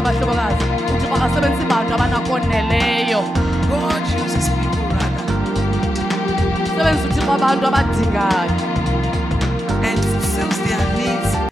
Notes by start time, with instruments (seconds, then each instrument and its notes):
Already playing: string section D#3 A#3 F4, tine electric piano F3 C4 D#4 A#4
0.05 fingered electric bass C2, closed hi-hat, tambourine
0.23 closed hi-hat
0.32 kick, closed hi-hat, tambourine
0.50 fingered electric bass A#1, kick, closed hi-hat
0.60 fingered electric bass C2, snare, clap, closed hi-hat, tambourine
0.78 closed hi-hat
0.88 fingered electric bass E1, closed hi-hat, tambourine
1.06 closed hi-hat
1.15 fingered electric bass F1, tine electric piano F3 C4 D#4 A#4, closed hi-hat, tambourine
1.33 closed hi-hat
1.43 kick, closed hi-hat
1.60 muted fingered electric bass stroke, closed hi-hat
1.70 snare, clap, closed hi-hat, tambourine
1.88 muted fingered electric bass stroke, closed hi-hat
1.98 fingered electric bass G1, kick, snare, open hi-hat, tambourine
2.15 closed hi-hat
2.25 muted fingered electric bass stroke, closed hi-hat, tambourine
2.43 fingered electric bass F1, closed hi-hat
2.52 tine electric piano A5, kick, closed hi-hat, tambourine
2.70 fingered electric bass G1, kick, closed hi-hat
2.80 tine electric piano G5, snare, clap, closed hi-hat, tambourine
2.98 closed hi-hat
3.08 open hi-hat, tambourine
3.26 closed hi-hat
3.35 fingered electric bass F1, string section D#3 A#3 F4, tine electric piano F3 A#3 C4 D#4 A#4, kick, closed hi-hat, crash, tambourine
3.53 closed hi-hat
3.63 kick, closed hi-hat
3.80 closed hi-hat
3.90 muted fingered electric bass stroke, snare, clap, closed hi-hat, tambourine
4.08 fingered electric bass F2, closed hi-hat
4.18 closed hi-hat, tambourine
4.35 fingered electric bass D2, kick, closed hi-hat
4.45 fingered electric bass C2, closed hi-hat, tambourine
4.63 closed hi-hat
4.73 kick, closed hi-hat, tambourine
4.90 fingered electric bass A#1, kick, closed hi-hat
5.00 fingered electric bass C2, snare, clap, closed hi-hat, tambourine
5.18 closed hi-hat
5.28 fingered electric bass G1, string section F3 G4, tine electric piano G3 A#3 D4 F4 A#4, closed hi-hat, tambourine
5.46 closed hi-hat
5.55 fingered electric bass G1, closed hi-hat, tambourine
5.73 closed hi-hat
5.83 kick, closed hi-hat
6.00 muted fingered electric bass stroke, closed hi-hat
6.10 snare, clap, closed hi-hat, tambourine
6.28 muted fingered electric bass stroke, closed hi-hat
6.38 fingered electric bass F1, kick, closed hi-hat, tambourine
6.56 closed hi-hat
6.65 muted fingered electric bass stroke, closed hi-hat, tambourine
6.83 fingered electric bass G1, closed hi-hat
6.93 kick, closed hi-hat, tambourine
7.11 fingered electric bass A#1, kick, closed hi-hat
7.20 tine electric piano G3 A#3 D4 F4 A#4, snare, clap, closed hi-hat, tambourine
7.39 closed hi-hat
7.48 closed hi-hat, tambourine
7.66 closed hi-hat
7.75 fingered electric bass F1, string section D#3 F4, tine electric piano F3 A#3 C4 D#4 A#4, kick, closed hi-hat, tambourine
7.93 closed hi-hat
8.03 kick, closed hi-hat
8.21 closed hi-hat
8.31 muted fingered electric bass stroke, snare, clap, closed hi-hat, tambourine
8.49 fingered electric bass F2, closed hi-hat
8.58 closed hi-hat, tambourine
8.76 fingered electric bass D2, kick, closed hi-hat
8.86 fingered electric bass C2, closed hi-hat, tambourine
9.04 closed hi-hat
9.13 kick, closed hi-hat, tambourine
9.31 fingered electric bass A#1, kick, closed hi-hat
9.41 fingered electric bass C2, snare, clap, closed hi-hat, tambourine
9.59 closed hi-hat
9.68 fingered electric bass G1, string section F3 G4, tine electric piano G3 A#3 D4 F4 A#4, closed hi-hat, tambourine
9.87 closed hi-hat
9.96 fingered electric bass G1, closed hi-hat, tambourine
10.14 closed hi-hat
10.23 kick, closed hi-hat
10.41 muted fingered electric bass stroke, closed hi-hat
10.51 snare, clap, closed hi-hat, tambourine
10.69 muted fingered electric bass stroke, closed hi-hat
10.79 fingered electric bass F1, tine electric piano D5, kick, snare, open hi-hat, tambourine
10.96 closed hi-hat
11.06 tine electric piano F5, muted fingered electric bass stroke, closed hi-hat, tambourine
11.24 fingered electric bass G1, closed hi-hat
11.33 tine electric piano A5, kick, closed hi-hat, tambourine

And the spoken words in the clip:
abahlobokazi uthixo akasebenzisi bantu abanakoneleyo God uses people rather who need usebenzisa uthixo abantu abadingayo and fulfills their needs